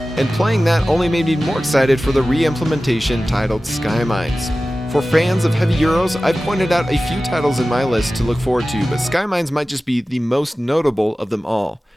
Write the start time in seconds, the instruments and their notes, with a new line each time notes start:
Already playing: picked electric bass B1, overdriven electric guitar B2, lead electric guitar D#5
0.07 snare
0.17 picked electric bass A1, overdriven electric guitar A2, snare, open hi-hat
0.38 snare
0.58 open hi-hat
0.79 picked electric bass F#2, overdriven electric guitar F#3, kick, open hi-hat
1.20 open hi-hat
1.41 picked electric bass D2, overdriven electric guitar D3, snare, open hi-hat
1.82 picked electric bass B1, overdriven electric guitar B2, open hi-hat
2.03 picked electric bass B1, overdriven electric guitar B2, kick, open hi-hat
2.45 open hi-hat
2.56 snare
2.65 picked electric bass B1, overdriven electric guitar B2, snare, open hi-hat
3.05 picked electric bass A1, overdriven electric guitar A2, kick, open hi-hat
3.27 picked electric bass B1, overdriven electric guitar B2, kick, open hi-hat
3.67 picked electric bass D2, overdriven electric guitar D3, open hi-hat
3.87 picked electric bass B1, overdriven electric guitar B2, snare, open hi-hat
4.29 picked electric bass B1, overdriven electric guitar B2, kick, open hi-hat
4.50 kick, open hi-hat
4.91 lead electric guitar B4, open hi-hat
5.02 snare
5.11 picked electric bass A1, overdriven electric guitar A2, lead electric guitar D5, snare, open hi-hat
5.33 lead electric guitar B4, snare
5.53 lead electric guitar B4, open hi-hat
5.72 picked electric bass F#2, overdriven electric guitar F#3, kick, open hi-hat
5.76 lead electric guitar D5
5.97 lead electric guitar B4
6.14 lead electric guitar B4, open hi-hat
6.34 picked electric bass D2, overdriven electric guitar D3, lead electric guitar D5, snare, open hi-hat
6.58 lead electric guitar B4
6.75 picked electric bass B1, overdriven electric guitar B2, open hi-hat
6.79 lead electric guitar F#5
6.96 picked electric bass B1, overdriven electric guitar B2, kick, open hi-hat
7.36 open hi-hat
7.57 picked electric bass B1, overdriven electric guitar B2, snare, open hi-hat
7.98 picked electric bass A1, overdriven electric guitar A2, kick, open hi-hat
8.19 picked electric bass B1, overdriven electric guitar B2, kick, open hi-hat
8.60 picked electric bass D2, overdriven electric guitar D3, lead electric guitar G#5, open hi-hat
8.80 picked electric bass B1, overdriven electric guitar B2, lead electric guitar F#5, snare, open hi-hat
9.04 lead electric guitar D#5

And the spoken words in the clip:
and playing that only made me more excited for the re implementation titled Sky Mines. For fans of heavy Euros, I've pointed out a few titles in my list to look forward to, but Sky Mines might just be the most notable of them all,